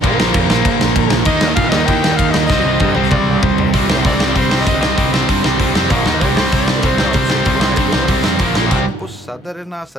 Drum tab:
CC |x-x-x-x-|x-x-x-x-|--------|--------|
HH |--------|--------|--------|o-o-o-o-|
SD |-o-o-o-o|-o-o-o-o|o-------|-o-o-o-o|
T1 |--------|--------|--oo----|--------|
T2 |--------|--------|----o---|--------|
FT |--------|--------|------oo|--------|
BD |o-o-o-o-|o-o-o-o-|o-o-o-o-|o-o-o-o-|

CC |--------|--------|--------|x-------|
HH |o-o-o-o-|o-o-o-o-|o-o-o-o-|--------|
SD |-o-o-o-o|-o-o-o-o|-o-o-o-o|--------|
T1 |--------|--------|--------|--------|
T2 |--------|--------|--------|--------|
FT |--------|--------|--------|--------|
BD |o-o-o-o-|o-o-o-o-|o-o-o-o-|o-------|